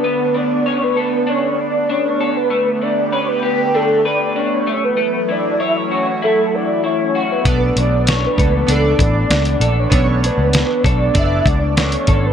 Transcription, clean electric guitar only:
X:1
M:4/4
L:1/8
Q:1/4=97
K:Bm
V:1 name="Clean electric guitar"
[B,DA] D c A D2 D A | A, D B G D B D A, | A, E c F E2 E F | B, D c A D2 D A |
B, D2 A D2 D A |]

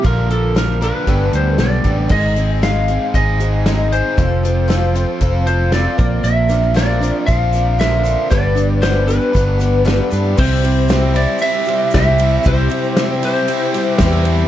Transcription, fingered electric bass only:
X:1
M:4/4
L:1/8
Q:1/4=116
K:C
V:1 name="Fingered electric bass" clef=bass
_B,,,4 G,,, D,, =B,,, A,,, | _A,,,4 A,,,4 | F,,,4 F,,,3 _B,,, | _B,,,4 B,,,4 |
G,,,4 G,,,3 G,, | C,,4 z2 C,,2 | C,, z4 z E,,2 |]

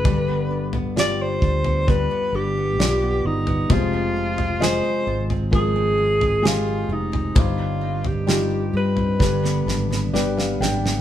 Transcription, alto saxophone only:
X:1
M:4/4
L:1/16
Q:1/4=66
K:Gphr
V:1 name="Alto saxophone"
=B3 z d c3 B2 G4 E2 | F4 c3 z A4 F2 E2 | F3 G3 =B6 z4 |]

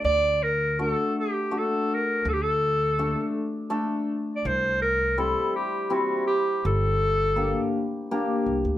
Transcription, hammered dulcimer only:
X:1
M:3/4
L:1/8
Q:1/4=82
K:none
V:1 name="Hammered dulcimer"
z2 [A,D^F] z [A,DF] z | z2 [A,DA] z [A,DA] z | z2 [G,CE] z [G,CE] z | z2 [_B,DG] z [B,DG] z |]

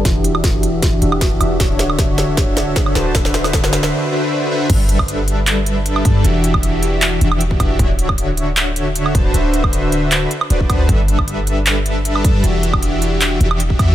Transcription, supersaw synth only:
X:1
M:4/4
L:1/8
Q:"Swing 16ths" 1/4=155
K:D
V:1 name="Supersaw synth"
[E,DFGe]4- [E,DFGe] [E,DFGe]2 [E,DFGe] | [D,DFce]6- [D,DFce] [D,DFB=ca] | [D,DFB=ce]4- [D,DFBce] [D,DFBce]2 [D,DFBce] | [G,DABe]6- [G,DABe] [G,DABa] |
[E,DFGe]4- [E,DFGe] [E,DFGe]2 [E,DFGe] | [D,DFce]6- [D,DFce] [D,DFB=ca] | [D,DFB=ce]4- [D,DFBce] z [D,DFBcd] [D,DFBca] | [G,DABe]6- [G,DABe] [G,DABa] |
[E,DFGe]4- [E,DFGe] [E,DFGe]2 [E,DFGe] |]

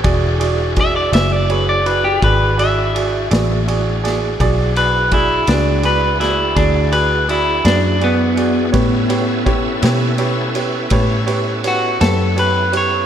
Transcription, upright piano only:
X:1
M:12/8
L:1/8
Q:3/8=55
K:Emix
V:1 name="Upright piano"
[FGd] [FGd] [FGd] [FGd] [FGc] [FGd] [FGd] [FGd] [FGd] [FGd] [FGd] [FGd] | [FGd] [FGd] [FGd] [FGd] [FGd] [FGd] [FGd] [FGd] [FGd] [FGd] [FGd] [FGd] | [=GBc] [GBc] [GBc] [GBc] [GBc] [GBc] [GBc] [GBc] [GBc] [GBc] [GBc] [GBc] |]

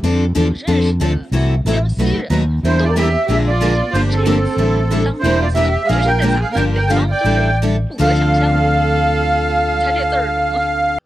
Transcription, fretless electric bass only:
X:1
M:4/4
L:1/8
Q:"Swing" 1/4=184
K:Dm
V:1 name="Fretless electric bass" clef=bass
F,,2 E,, z F,,2 D,, z | C,,2 A,,,2 =B,,, z ^D,,2 | E,,4 B,,,4 | G,,,4 A,,,4 |
E,,,4 B,,,4 | G,,,4 A,,,4 | D,,8- | D,,8 |]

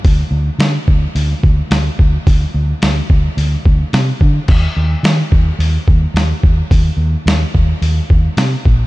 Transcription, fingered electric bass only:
X:1
M:4/4
L:1/8
Q:1/4=108
K:Eblyd
V:1 name="Fingered electric bass" clef=bass
D,, D,, D, D,, D,, D,, D,, D,, | D,, D,, D,, D,, D,, D,, C, D, | E,, E,, E, E,, E,, E,, E,, E,, | E,, E,, E,, E,, E,, E,, C, B,,, |]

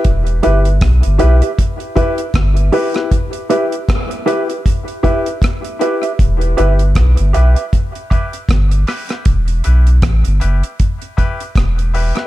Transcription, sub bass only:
X:1
M:4/4
L:1/16
Q:"Swing 16ths" 1/4=78
K:Em
V:1 name="Sub bass" clef=bass
E,,,2 G,,,2 B,,, G,,, B,,, z4 z G,,,2 z2 | z16 | E,,,2 G,,,2 B,,, G,,, B,,, z4 z G,,,2 z2 | E,,,2 B,,,2 A,,, G,,, F,,, z4 z E,,,3 z |]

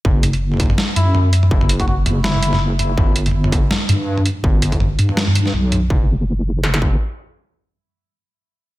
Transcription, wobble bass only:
X:1
M:4/4
L:1/8
Q:"Swing 16ths" 1/4=164
K:Edor
V:1 name="Wobble bass" clef=bass
F,,,4 z F,,3 | F,,,3 F,,,4- F,,, | G,,,4 z G,,3 | G,,,3 G,,3 B,,,2 |
F,,,6 z2 | z8 |]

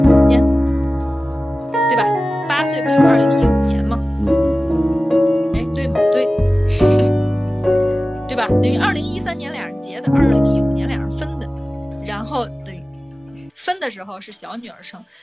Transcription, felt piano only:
X:1
M:4/4
L:1/8
Q:"Swing 16ths" 1/4=71
K:C#dor
V:1 name="Felt piano"
[C,CEAd]3 z4 [C,CEAe] | [CA]2 [Ec]2 [Ec]2 [Gd]2 | [F=d]2 [Fc]2 [=DB]3 z | [C,CEAd]8 |]
V:2 name="Felt piano"
z8 | z3 [E,A,D] z4 | [F,B,=D] z3 [=F,=A,B,]4 | z8 |]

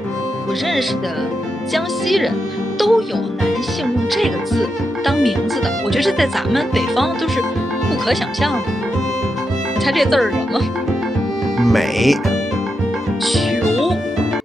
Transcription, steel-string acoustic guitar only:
X:1
M:4/4
L:1/8
Q:"Swing" 1/4=217
K:Gdor
V:1 name="Steel-string acoustic guitar"
[C,E,G,CG] [G,CG] [C,E,G,CG] [G,CG] [E,G,CG] [G,CG] [C,E,G,CG] [G,CG] | [F,A,CF] [A,CF] [F,A,CF] [A,CF] [F,A,CF] [A,CF] [F,A,CF] [A,CF] | [G,B,DG] [B,DG] [G,B,DG] [B,DG] [G,B,DG] [B,DG] [G,B,DG] [B,DG] | [G,,D,F,G,DB] [D,G,DB] [G,,D,F,G,DB] [D,G,DB] [D,G,DB] [D,G,DB] [G,,D,F,G,DB] [D,G,DB] |
[B,DFB] [DFB] [B,DFB] [DFB] [B,DFB] [DFB] [B,DFB] [DFB] | [C,F,G,CG] [G,CG] [C,F,G,CG] [G,CG] [F,G,CG] [G,CG] [C,F,G,CG] [G,CG] | [F,A,CF] [A,CF] [F,A,CF] [A,CF] [F,A,CF] [A,CF] [F,A,CF] [A,CF] | [F,,C,F,G,A,G] [F,G,A,G] [F,,C,F,G,A,G] [F,G,A,G] [F,G,A,G] [F,G,A,G] [F,,C,F,G,A,G] [F,G,A,G] |
[C,E,G,CG] [G,CG] [C,E,G,CG] [G,CG] [E,G,CG] [G,CG] [C,E,G,CG] [G,CG] | [F,A,CF] [A,CF] [F,A,CF] [A,CF] [F,A,CF] [A,CF] [F,A,CF] [A,CF] | [G,B,DG] [B,DG] [G,B,DG] [B,DG] [G,B,DG] [B,DG] [G,B,DG] [B,DG] | [G,B,DG] [B,DG] [G,B,DG] [B,DG] [G,B,DG] [B,DG] [G,B,DG] [B,DG] |
[D,,A,,D,A,DF] [D,A,DF] [D,,A,,D,A,DF] [D,A,DF] [D,A,DF] [D,A,DF] [D,,A,,D,A,DF] [D,A,DF] |]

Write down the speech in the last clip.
我认识的江西人，都有男性用这个字当名字的。我觉得这在咱们北方都是不可想象的。你猜这字儿是什么？美球，